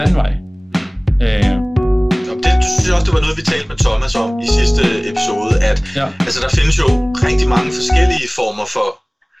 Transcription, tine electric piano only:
X:1
M:4/4
L:1/8
Q:"Swing 16ths" 1/4=88
K:F#mix
V:1 name="Tine electric piano"
F,,4 B, F2 f | G,,4 A, G2 f | F,,4 B, F2 f |]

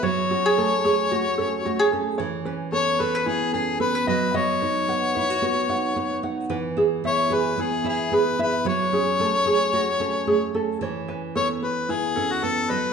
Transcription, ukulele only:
X:1
M:4/4
L:1/16
Q:"Swing 16ths" 1/4=111
K:Alyd
V:1 name="Ukulele"
c2 F G A2 G2 F2 A2 F G A2 | c2 B2 A2 A B E2 A2 A B d2 | d2 B2 f2 B2 F2 f2 B2 f2 | B2 G2 e2 G2 E2 e2 G2 e2 |
c2 G2 A2 G2 F2 A2 G2 A2 | c2 B2 A2 B2 E2 A2 B2 d2 |]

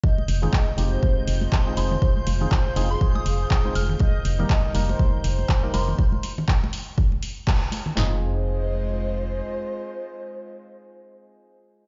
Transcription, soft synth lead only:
X:1
M:4/4
L:1/16
Q:"Swing 16ths" 1/4=121
K:Fm
V:1 name="Soft synth lead"
e2 z2 e2 z c2 z c4- c z | c2 z2 c2 z A2 z A4- A z | e2 z2 e2 z c2 z c4- c z | z16 |
c16- | c16 |]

